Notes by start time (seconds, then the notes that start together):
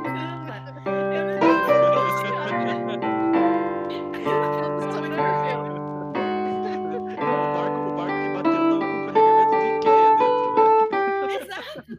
0.04 C3
0.86 G3
1.36 G4
1.41 E4 C5
1.67 C3 A#4 D5
1.96 C5
2.50 A#2
3.02 A2
3.33 G2 D3 G3 F4
4.25 D3
4.81 G3
5.18 D3
6.15 G#2 F#4
7.17 G2 D3
7.27 B3
7.31 D4
8.09 G4
8.45 E4
8.81 G4
9.15 A4
9.52 G4
9.86 A4
10.20 B4
10.57 A4
10.92 G4